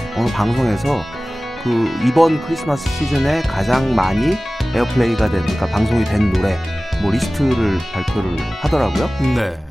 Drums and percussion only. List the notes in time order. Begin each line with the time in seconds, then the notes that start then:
0.26 snare, closed hi-hat
0.56 closed hi-hat
0.85 closed hi-hat
2.86 kick, crash
3.15 ride
3.44 kick, ride
3.73 snare, ride
4.03 ride
4.32 ride
4.60 kick, ride
4.90 ride
5.19 kick, ride
5.48 snare, ride
5.77 ride
6.06 ride
6.35 kick, ride
6.64 ride
6.93 kick, ride
7.22 snare, ride
7.51 ride
7.80 ride
8.08 kick, ride
8.38 ride
8.66 kick, ride
8.95 snare, ride
9.24 ride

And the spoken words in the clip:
어느 방송에서 그 이번 크리스마스 시즌에 가장 많이 airplay가 된, 그러니까 방송이 된 노래 뭐 리스트를 발표를 하더라고요. 네.